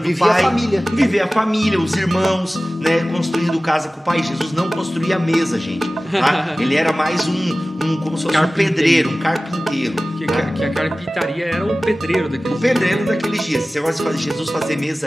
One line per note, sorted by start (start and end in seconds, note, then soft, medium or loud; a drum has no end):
0.38 0.82 F#2 medium
0.38 0.82 E3 medium
0.38 0.82 G#3 medium
0.38 0.83 A#3 medium
0.38 0.83 C#4 medium
0.38 finger snap medium
0.38 cross-stick medium
0.38 high agogo medium
0.86 1.08 F#2 medium
0.86 1.08 E3 medium
0.86 1.08 G#3 medium
0.86 1.08 A#3 medium
0.86 1.08 C#4 medium
0.86 finger snap medium
0.86 cross-stick medium
0.86 high agogo medium
1.02 low woodblock medium
1.32 finger snap medium
1.32 cross-stick medium
1.62 2.06 F#2 medium
1.62 2.06 E3 medium
1.62 2.06 G#3 medium
1.62 2.06 A#3 medium
1.62 2.06 C#4 medium
1.62 high agogo medium
1.93 finger snap medium
1.93 cross-stick medium
2.10 2.31 F#2 medium
2.10 2.31 E3 medium
2.10 2.32 G#3 medium
2.10 2.32 A#3 medium
2.10 2.32 C#4 medium
2.10 high agogo medium
2.24 finger snap medium
2.24 cross-stick medium
2.24 low woodblock medium
2.55 2.84 E3 medium
2.55 2.84 G#3 medium
2.55 2.84 B3 medium
2.55 2.84 E4 medium
2.55 high agogo medium
2.86 3.30 E3 medium
2.86 3.30 G#3 medium
2.86 3.30 B3 medium
2.86 3.30 E4 loud
2.86 finger snap medium
2.86 cross-stick medium
2.86 high agogo medium
3.33 3.55 E3 medium
3.33 3.55 G#3 medium
3.33 3.55 B3 medium
3.33 3.55 E4 medium
3.33 finger snap medium
3.33 cross-stick medium
3.33 high agogo medium
3.49 low woodblock medium
4.10 4.54 E3 medium
4.10 4.54 G#3 medium
4.10 4.54 B3 medium
4.10 4.54 E4 medium
4.10 high agogo medium
4.41 finger snap medium
4.41 cross-stick medium
4.57 4.99 E3 medium
4.57 4.99 G#3 medium
4.57 4.99 B3 medium
4.57 4.99 E4 medium
4.57 high agogo medium
4.72 finger snap medium
4.72 cross-stick medium
4.72 low woodblock medium
5.02 5.31 E3 medium
5.02 5.31 G#3 medium
5.02 5.31 B3 medium
5.02 5.32 E4 medium
5.02 high agogo medium
5.33 5.77 F#3 medium
5.33 5.77 A#3 medium
5.33 5.78 C#4 medium
5.33 5.78 D#4 loud
5.33 finger snap medium
5.33 cross-stick medium
5.33 high agogo medium
5.81 6.03 F#3 medium
5.81 6.03 A#3 medium
5.81 6.03 C#4 medium
5.81 6.03 D#4 medium
5.81 finger snap medium
5.81 cross-stick medium
5.81 high agogo medium
5.97 low woodblock medium
6.26 finger snap medium
6.26 cross-stick medium
6.57 7.01 F#3 medium
6.57 7.01 A#3 medium
6.57 7.01 C#4 medium
6.57 7.01 D#4 loud
6.57 high agogo medium
6.88 finger snap medium
6.88 cross-stick medium
7.05 7.47 F#3 medium
7.05 7.47 A#3 medium
7.05 7.47 C#4 medium
7.05 7.47 D#4 medium
7.05 high agogo medium
7.19 finger snap medium
7.19 cross-stick medium
7.19 low woodblock medium
7.50 7.79 F#3 medium
7.50 7.79 A#3 medium
7.50 7.79 C#4 medium
7.50 7.79 D#4 medium
7.50 high agogo medium
7.81 8.25 E3 medium
7.81 8.25 G#3 medium
7.81 8.25 C#4 medium
7.81 8.25 D#4 loud
7.81 finger snap medium
7.81 cross-stick medium
7.81 high agogo medium
8.28 8.50 E3 medium
8.28 8.50 G#3 medium
8.28 8.50 C#4 medium
8.28 8.50 D#4 medium
8.28 finger snap medium
8.28 cross-stick medium
8.28 high agogo medium
8.44 low woodblock medium
9.04 9.48 E3 medium
9.04 9.48 G#3 medium
9.04 9.48 C#4 medium
9.04 9.49 D#4 loud
9.04 high agogo medium
9.35 finger snap medium
9.35 cross-stick medium
9.52 9.94 E3 medium
9.52 9.94 G#3 medium
9.52 9.94 C#4 medium
9.52 9.94 D#4 medium
9.52 high agogo medium
9.66 finger snap medium
9.66 cross-stick medium
9.66 low woodblock medium
9.97 10.26 E3 medium
9.97 10.26 G#3 medium
9.97 10.26 C#4 medium
9.97 10.26 D#4 medium
9.97 finger snap medium
9.97 cross-stick medium
9.97 high agogo medium
10.28 10.72 F#2 medium
10.28 10.72 E3 medium
10.28 10.72 G#3 medium
10.28 10.72 A#3 medium
10.28 10.72 C#4 loud
10.28 10.39 A#4 medium
10.28 finger snap medium
10.28 cross-stick medium
10.28 high agogo medium
10.59 10.70 C#5 medium
10.76 10.97 F#2 medium
10.76 10.97 E3 medium
10.76 10.98 G#3 medium
10.76 10.98 A#3 medium
10.76 10.98 C#4 medium
10.76 10.85 C#5 medium
10.76 finger snap medium
10.76 cross-stick medium
10.76 high agogo medium
10.91 low woodblock medium
11.07 11.16 E5 medium
11.21 11.31 C#5 medium
11.21 finger snap medium
11.21 cross-stick loud
11.52 11.96 F#2 medium
11.52 11.96 E3 medium
11.52 11.96 G#3 medium
11.52 11.96 A#3 medium
11.52 11.96 C#4 medium
11.52 high agogo medium
11.69 11.77 C#5 medium
11.83 11.93 A#4 medium
11.83 finger snap medium
11.83 cross-stick medium
12.00 12.41 F#2 medium
12.00 12.41 E3 medium
12.00 12.41 G#3 medium
12.00 12.41 A#3 medium
12.00 12.42 C#4 medium
12.00 high agogo medium
12.14 12.24 A#4 medium
12.14 finger snap medium
12.14 cross-stick medium
12.14 low woodblock medium
12.44 12.73 E3 medium
12.44 12.73 G#3 medium
12.44 12.73 B3 medium
12.44 12.74 E4 medium
12.44 12.55 B4 medium
12.44 high agogo medium
12.75 13.19 E3 medium
12.75 13.19 G#3 medium
12.75 13.20 B3 medium
12.75 13.20 E4 loud
12.75 finger snap medium
12.75 cross-stick medium
12.75 high agogo medium
12.75 shaker medium
12.93 13.01 G#4 medium
12.93 shaker soft
13.06 13.17 C#5 medium
13.06 shaker soft
13.23 13.45 E3 medium
13.23 13.45 G#3 medium
13.23 13.45 B3 medium
13.23 13.45 E4 medium
13.23 finger snap medium
13.23 cross-stick medium
13.23 high agogo medium
13.23 shaker medium
13.38 low woodblock medium
13.38 shaker medium
13.55 13.63 B4 medium
13.55 shaker medium
13.68 shaker medium
13.86 13.94 G#4 medium
13.86 shaker medium
13.99 14.43 E3 medium
13.99 14.43 G#3 medium
13.99 14.43 B3 medium
13.99 14.43 E4 loud
13.99 14.10 G#4 medium
13.99 high agogo medium
13.99 shaker medium
14.17 shaker soft
14.30 14.41 B4 medium
14.30 finger snap medium
14.30 cross-stick medium
14.30 shaker medium
14.47 14.85 E3 medium
14.47 14.85 G#3 medium
14.47 14.85 B3 medium
14.47 14.85 E4 medium
14.47 14.56 B4 medium
14.47 high agogo medium
14.47 shaker medium
14.61 14.72 C#5 medium
14.61 finger snap medium
14.61 cross-stick medium
14.61 low woodblock medium
14.61 shaker medium
14.78 shaker medium